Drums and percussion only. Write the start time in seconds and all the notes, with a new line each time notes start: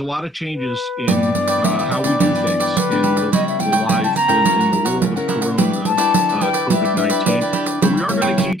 1.08 pandeiro
1.23 pandeiro
1.35 pandeiro
1.48 pandeiro
1.64 pandeiro
1.79 pandeiro
1.91 pandeiro
2.04 pandeiro
2.20 pandeiro
2.35 pandeiro
2.47 pandeiro
2.60 pandeiro
2.77 pandeiro
2.92 pandeiro
3.04 pandeiro
3.17 pandeiro
3.33 pandeiro
3.48 pandeiro
3.60 pandeiro
3.73 pandeiro
3.89 pandeiro
4.04 pandeiro
4.16 pandeiro
4.29 pandeiro
4.45 pandeiro
4.61 pandeiro
4.73 pandeiro
4.86 pandeiro
5.02 pandeiro
5.17 pandeiro
5.29 pandeiro
5.42 pandeiro
5.58 pandeiro
5.73 pandeiro
5.85 pandeiro
5.98 pandeiro
6.14 pandeiro
6.29 pandeiro
6.41 pandeiro
6.54 pandeiro
6.70 pandeiro
6.85 pandeiro
6.97 pandeiro
7.10 pandeiro
7.26 pandeiro
7.41 pandeiro
7.53 pandeiro
7.66 pandeiro
7.82 pandeiro
7.97 pandeiro
8.09 pandeiro
8.22 pandeiro
8.38 pandeiro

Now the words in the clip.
a lot of changes in uh, how we do things in the, the life in, in the world of Corona. Uh, COVID 19. But we are going to keep